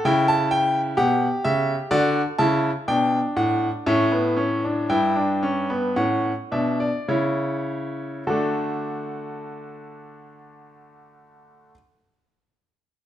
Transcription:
<<
  \new Staff \with { instrumentName = "Grand piano" } { \time 4/4 \key d \major \tempo 4 = 55 << { g''16 a''16 g''8 fis''8 e''8 d''8 a''8 g''8 fis''8 | e''4 g''4 fis''8 e''16 d''16 cis''4 | <a d' a'>1 | } \\ { e'4 g'4 fis'8 e'8 d'4 | cis'16 b16 cis'16 d'16 e'16 d'16 cis'16 b16 cis'8 d'8 e'4 | fis'1 | } >> }
  \new Staff \with { instrumentName = "Grand piano" } { \clef bass \time 4/4 \key d \major cis4 b,8 cis8 d8 cis8 b,8 a,8 | a,4 g,4 a,8 b,8 cis4 | d1 | }
>>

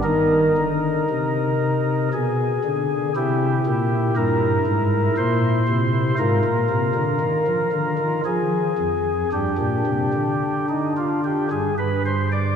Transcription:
<<
  \new Staff \with { instrumentName = "Pipe organ" } { \time 3/4 \key c \minor \tempo 4 = 58 << { bes'2 gis'4 | g'4 bes'4 c''4 | bes'2 aes'4 | g'4~ g'16 ees'16 f'16 g'16 aes'16 b'16 c''16 d''16 | } \\ { ees'2 r4 | e'2. | f'2 r4 | d'2 r4 | } >> }
  \new Staff \with { instrumentName = "Pipe organ" } { \clef bass \time 3/4 \key c \minor ees8 d8 c4 b,8 d8 | c8 bes,8 g,8 aes,8 bes,8 c8 | aes,16 bes,16 c16 d16 ees16 f16 d16 ees16 f8 f,8 | g,16 bes,16 c16 d4~ d16 g,4 | }
>>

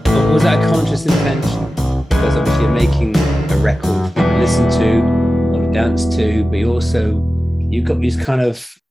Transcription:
<<
  \new Staff \with { instrumentName = "Steel-string acoustic guitar" } { \clef bass \time 6/8 \key e \dorian \tempo 4. = 58 <a, e a>8 <a, e a>8 <a, e>8 r8 <a, e>8 <a, e>8 | <cis e gis>8 <cis e gis>8 <cis e>8 r8 <cis e>8 <cis e>8 | <e, b, e g b e'>2.~ | <e, b, e g b e'>2. | }
  \new Staff \with { instrumentName = "Picked electric bass" } { \clef bass \time 6/8 \key e \dorian a,,8 a,,8 a,,8 a,,8 a,,8 c,8 | cis,8 cis,8 cis,8 cis,8 cis,8 fis,8 | e,,2.~ | e,,2. | }
  \new DrumStaff \with { instrumentName = "Drums" } \drummode { \time 6/8 <hh bd>8 hh8 hh8 <hh sn>8 hh8 hh8 | <hh bd>8 hh8 <hh bd>8 <hh sn>8 hh8 hh8 | r4. r4. | r4. r4. | }
>>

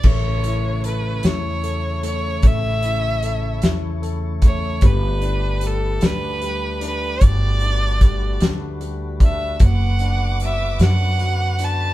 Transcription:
<<
  \new Staff \with { instrumentName = "Violin section" } { \time 6/8 \key a \mixolydian \tempo 4. = 50 r2. | r2. | r2. | r2. |
d'''2~ d'''8 b''8 | }
  \new Staff \with { instrumentName = "Violin" } { \time 6/8 \key a \mixolydian cis''4 b'8 cis''4 cis''8 | e''4. r4 cis''8 | b'4 a'8 b'4 b'8 | d''4. r4 e''8 |
fis''4 e''8 fis''4 a''8 | }
  \new Staff \with { instrumentName = "Tonewheel organ" } { \time 6/8 \key a \mixolydian << { <cis cis''>2.~ | <cis cis''>2. | <d b'>2.~ | <d b'>2. |
<d b'>2. | } \\ { e'2.~ | e'2. | g'2. | fis'2.~ |
fis'2. | } >> }
  \new Staff \with { instrumentName = "Tonewheel organ" } { \time 6/8 \key a \mixolydian a2.~ | a2.~ | a2.~ | a2. |
b2. | }
  \new Staff \with { instrumentName = "Upright piano" } { \time 6/8 \key a \mixolydian a8 e'8 a'8 e'8 a'8 a8 | a8 e'8 a'8 e'8 a'8 a8 | g8 d'8 g8 d'8 g8 d'8 | g8 d'8 g8 d'8 g8 d'8 |
fis8 d'8 fis8 d'8 fis8 d'8 | }
  \new Staff \with { instrumentName = "Upright bass" } { \clef bass \time 6/8 \key a \mixolydian a,,4. e,4. | a,,4. e,4. | g,,4. d,4. | g,,4. d,4. |
fis,,4. fis,4. | }
  \new DrumStaff \with { instrumentName = "Drums" } \drummode { \time 6/8 <cymc bd>8 hh8 hh8 <hh sn>8 hh8 hh8 | <hh bd>8 hh8 hh8 <hh sn>8 hh8 <hh bd>8 | <hh bd>8 hh8 hh8 <hh sn>8 hh8 hh8 | <hh bd>8 hh8 <hh bd>8 <hh sn>8 hh8 <hh bd>8 |
<hh bd>8 hh8 hh8 <hh sn>8 hh8 hh8 | }
>>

